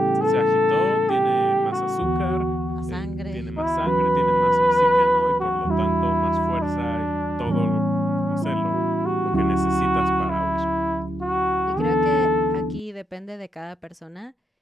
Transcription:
Already playing: tine electric piano A2 C#3 E3 G3 A3 B3 C#4 E4 A4 F#5, flugelhorn G4
0.21 flugelhorn A4
1.09 flugelhorn G4
1.71 flugelhorn F#4
2.01 tine electric piano D2 D3 E3 B3
2.06 tine electric piano F#4
3.57 flugelhorn E4
3.84 tine electric piano E3 F#3 C#4 F#4, flugelhorn B4
5.40 flugelhorn F#4
5.64 tine electric piano E2 E3 G3
5.68 tine electric piano D4 F#4, flugelhorn E4
6.62 flugelhorn D4
7.46 tine electric piano A2 E3 G3
7.51 tine electric piano B3 C#4, flugelhorn C#4
8.42 tine electric piano E4, flugelhorn E4
8.74 tine electric piano F#4
9.05 flugelhorn F#4, tine electric piano G4
9.33 tine electric piano D2 D3 F#3 C#4 E4, flugelhorn F#4
10.29 flugelhorn E4
11.21 flugelhorn F#4
11.76 tine electric piano D3 E3 B3 D4, flugelhorn A4

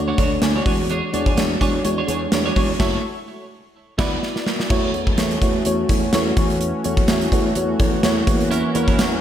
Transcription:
Already playing: fretless electric bass D2, fm electric piano D3 A3 D4 F#4 C#5
0.08 clean electric guitar D4 F#4 C#5
0.18 fretless electric bass D2, fm electric piano A3 D4 F#4 C#5, clean electric guitar D4 F#4 C#5, kick, closed hi-hat
0.32 muted clean electric guitar stroke
0.42 fretless electric bass D2, fm electric piano A3 D4 F#4 C#5 G#5, muted clean electric guitar stroke, snare, closed hi-hat
0.56 clean electric guitar D4 F#4 C#5
0.66 fretless electric bass E2, fm electric piano E3 G#3 D4 F#4 C#5 F#5, clean electric guitar D4 G#4 C#5, kick, open hi-hat
0.80 muted clean electric guitar stroke
0.90 clean electric guitar D4 G#4 C#5, closed hi-hat
1.03 muted clean electric guitar stroke
1.13 fretless electric bass E2, fm electric piano G#3 D4 F#4 C#5, clean electric guitar D4 G#4 C#5, closed hi-hat
1.26 clean electric guitar D4 G#4 C#5, kick
1.36 fretless electric bass E2, fm electric piano G#3 D4 F#4 C#5, snare, closed hi-hat
1.51 muted clean electric guitar stroke
1.61 fretless electric bass E2, fm electric piano G#3 D4 F#4 C#5, clean electric guitar D4 G#4 C#5, kick, closed hi-hat
1.74 muted clean electric guitar stroke
1.84 fretless electric bass E2, fm electric piano G#3 D4 F#4 C#5, muted clean electric guitar stroke, closed hi-hat
1.98 clean electric guitar D4 G#4 C#5
2.07 fretless electric bass E2, fm electric piano G#3 D4 F#4 C#5, clean electric guitar D4 G#4 C#5, closed hi-hat
2.22 muted clean electric guitar stroke
2.32 fretless electric bass E2, fm electric piano G#3 D4 F#4 C#5, muted clean electric guitar stroke, snare, closed hi-hat
2.46 clean electric guitar D4 G#4 C#5
2.56 fretless electric bass E2, fm electric piano G#3 D4 F#4 C#5, clean electric guitar D4 G#4 C#5, kick, open hi-hat
2.69 muted clean electric guitar stroke
2.79 fretless electric bass F#1, fm electric piano A3 E4 F#4 C#5, clean electric guitar E4 A4 C#5, kick, snare, crash
3.98 fretless electric bass D2, fm electric piano B3 E4 F#4 D5, clean electric guitar E4 F#4 B4, kick, snare, crash
4.23 snare
4.36 snare
4.46 snare
4.60 snare
4.70 fretless electric bass E2, fm electric piano E3 A3 E4 F#4 C#5, analog synth pad E3 A3 C#4 F#4, kick, crash
4.93 fretless electric bass E2, fm electric piano A3 E4 F#4 C#5, closed hi-hat
5.07 kick
5.18 fretless electric bass E2, fm electric piano A3 E4 F#4 C#5, snare, closed hi-hat
5.31 closed hi-hat
5.41 fretless electric bass E2, fm electric piano A3 E4 F#4 C#5, kick, closed hi-hat
5.65 fretless electric bass E2, fm electric piano A3 E4 F#4 C#5, closed hi-hat
5.89 fretless electric bass E2, fm electric piano A3 E4 F#4 C#5, kick, closed hi-hat
6.13 fretless electric bass E2, fm electric piano A3 E4 F#4 C#5, snare, closed hi-hat
6.37 fretless electric bass E2, fm electric piano E3 A3 E4 F#4 C#5, analog synth pad A3, kick, closed hi-hat
6.50 closed hi-hat
6.61 closed hi-hat
6.84 fretless electric bass E2, fm electric piano A3 E4 F#4 C#5, closed hi-hat
6.97 kick
7.08 fretless electric bass E2, fm electric piano A3 E4 F#4 C#5, snare, closed hi-hat
7.21 closed hi-hat
7.32 fretless electric bass E2, fm electric piano A3 E4 F#4 C#5, kick, closed hi-hat
7.55 fretless electric bass E2, fm electric piano A3 E4 F#4 C#5, closed hi-hat
7.79 fretless electric bass E2, fm electric piano A3 E4 F#4 C#5, kick, closed hi-hat
8.03 fretless electric bass E2, fm electric piano A3 E4 F#4 C#5, snare, closed hi-hat
8.27 fretless electric bass E2, fm electric piano E3 A#3 E4 F#4 C#5, analog synth pad A#3 C#4, kick, closed hi-hat
8.40 closed hi-hat
8.51 clean electric guitar C#4 E4 A#4, closed hi-hat
8.64 muted clean electric guitar stroke
8.75 fretless electric bass E2, fm electric piano A#3 E4 F#4 C#5, clean electric guitar C#4 E4 A#4, closed hi-hat
8.88 clean electric guitar C#4 E4 A#4, kick
8.98 fretless electric bass E2, fm electric piano A#3 E4 F#4 C#5, snare, closed hi-hat, tambourine
9.12 muted clean electric guitar stroke

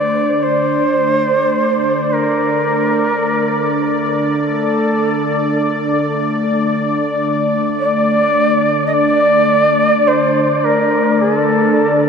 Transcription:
Already playing: analog synth pad D3 A3 D4 D5, shakuhachi D5
0.43 shakuhachi C5
2.13 shakuhachi A#4
4.39 shakuhachi A4
7.80 shakuhachi D5
8.86 shakuhachi D#5
8.94 shakuhachi D5
10.08 shakuhachi C5
10.64 shakuhachi A#4
11.22 shakuhachi G#4
11.37 shakuhachi A4

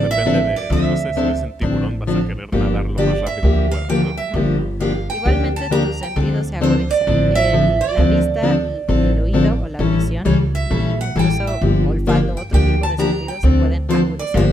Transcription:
Already playing: upright bass A1
0.11 steel-string acoustic guitar E5
0.25 steel-string acoustic guitar D3 F3 C4 D4 A4
0.56 steel-string acoustic guitar D5
0.70 upright bass D2, steel-string acoustic guitar D3 F3 C4 D4 A4 E5
1.16 steel-string acoustic guitar D3 F3 C4 D4 A4
1.61 upright bass A1, steel-string acoustic guitar D3 F3 C4 D4 A4
2.07 steel-string acoustic guitar D3 F3 C4 D4 A4
2.52 upright bass G1, steel-string acoustic guitar D3 F3 A#3 D4 G4
2.98 steel-string acoustic guitar D3 F3 A#3 D4 G4 D5
3.27 steel-string acoustic guitar E5
3.43 upright bass D2, steel-string acoustic guitar D3 F3 A#3 D4 G4
3.71 steel-string acoustic guitar F5
3.89 steel-string acoustic guitar D3 F3 A#3 D4 G4 G5
4.18 steel-string acoustic guitar E5
4.34 upright bass G1, steel-string acoustic guitar D3 F3 A#3 D4 G4
4.80 steel-string acoustic guitar D3 F3 A#3 D4 G4 F5
5.10 steel-string acoustic guitar G5
5.25 upright bass D2, steel-string acoustic guitar D3 F3 A#3 D4 G4
5.56 steel-string acoustic guitar A5
5.71 steel-string acoustic guitar D3 F3 A#3 D4 G4 A#5
6.03 steel-string acoustic guitar G5
6.16 upright bass D2, steel-string acoustic guitar D3 F3 C4 D4 A4
6.61 steel-string acoustic guitar D3 F3 C4 D4 A4 C5
6.91 steel-string acoustic guitar D5
7.07 upright bass A1, steel-string acoustic guitar D3 F3 C4 D4 A4
7.35 steel-string acoustic guitar E5
7.53 steel-string acoustic guitar D3 F3 C4 D4 A4
7.81 steel-string acoustic guitar D5
7.97 upright bass D2, steel-string acoustic guitar D3 F3 C4 D4 A4
8.42 steel-string acoustic guitar D3 F3 C4 D4 A4
8.88 upright bass A1, steel-string acoustic guitar D3 F3 C4 D4 A4
9.33 steel-string acoustic guitar D3 F3 C4 D4 A4
9.79 upright bass A1, steel-string acoustic guitar E3 G3 C#4 E4 A4
10.25 upright bass C#2, steel-string acoustic guitar E3 G3 C#4 E4 A4 C#5
10.55 steel-string acoustic guitar E5
10.70 upright bass A#1, steel-string acoustic guitar E3 G3 C#4 E4 A4
11.01 steel-string acoustic guitar F#5
11.16 upright bass A1, steel-string acoustic guitar E3 G3 C#4 E4 A4 G5
11.47 steel-string acoustic guitar E5
11.61 upright bass G1, steel-string acoustic guitar D3 F3 A#3 D4 G4
12.07 steel-string acoustic guitar D3 F3 A#3 D4 G4 F5
12.37 steel-string acoustic guitar G5
12.52 upright bass D2, steel-string acoustic guitar D3 F3 A#3 D4 G4 G5
12.83 steel-string acoustic guitar A5
12.98 steel-string acoustic guitar D3 F3 A#3 D4 G4 A#5
13.28 steel-string acoustic guitar G5
13.43 upright bass D2, steel-string acoustic guitar D3 F3 C4 D4 A4
13.89 steel-string acoustic guitar D3 F3 C4 D4 A4 C5
14.19 steel-string acoustic guitar D5
14.34 upright bass G1, steel-string acoustic guitar D3 F3 A#3 D4 G4 C5

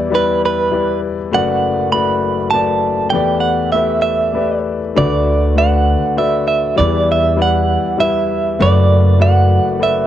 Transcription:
Already playing: grand piano E2 E3 G3 E4 B4 D5, clean electric guitar D5
0.10 grand piano G3 E4 B4 D5
0.15 clean electric guitar B4
0.45 clean electric guitar B4
0.71 grand piano G3 E4 B4 D5
1.31 grand piano F#1 F#2 A3 F#4 B4 D5, clean electric guitar F#5
1.92 grand piano A3 F#4 B4 D5, clean electric guitar B5
2.50 grand piano A3 F#4 B4 D5, clean electric guitar A5
3.10 grand piano E2 E3 A3 G4 B4, clean electric guitar G5
3.14 grand piano D5
3.40 clean electric guitar F#5
3.72 grand piano A3 G4 B4 E5, clean electric guitar E5
4.02 clean electric guitar E5
4.33 grand piano A3 G4 B4 D5
4.96 grand piano D2 D3 A3 F#4 B4 D5, upright bass D2, clean electric guitar D5
5.55 grand piano A3 F#4 B4 D5, clean electric guitar F#5
6.17 grand piano A3 F#4 B4 D5, clean electric guitar E5
6.48 clean electric guitar E5
6.76 grand piano E2 E3 G3 E4 B4 D5, upright bass E2, clean electric guitar D5
7.12 clean electric guitar E5
7.36 grand piano G3 E4 B4 D5
7.42 clean electric guitar F#5
7.97 grand piano G3 E4 B4 E5, clean electric guitar E5
8.59 grand piano F#1 F#2 A3 F#4 B4 D5, upright bass F#2, clean electric guitar D5
9.19 grand piano A3 F#4 B4 D5, clean electric guitar F#5
9.79 grand piano A3 F#4 B4 D5, clean electric guitar E5

